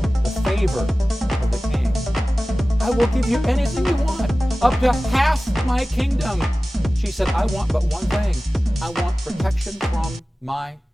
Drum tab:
RD |--x---x---x---x-|--x---x---x---x-|--x---x---x---x-|--x---x---x---x-|
HH |xxoxxxoxxxoxxxox|xxoxxxoxxxoxxxox|xxoxxxoxxxoxxxox|xxoxxxoxxxoxxxox|
CP |----x-------x---|----x-------x---|----x-------x---|----x-------x---|
T2 |-----o-----o----|-o-----o-----o--|-o-----o-----o--|---o-----o-----o|
BD |o---o---o---o---|o---o---o---o---|o---o---o---o---|o---o---o---o---|

RD |--x---x---x---x-|--x---x---x---x-|
HH |xxoxxxoxxxoxxxox|xxoxxxoxxxoxxxox|
CP |----x-------x---|----x-------x---|
T2 |-----o-----o----|-o-----o-----o--|
BD |o---o---o---o---|o---o---o---o---|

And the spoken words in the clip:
the favor of the king, I will give you anything you want, up to half my kingdom. She said, I want but one thing. I want protection from my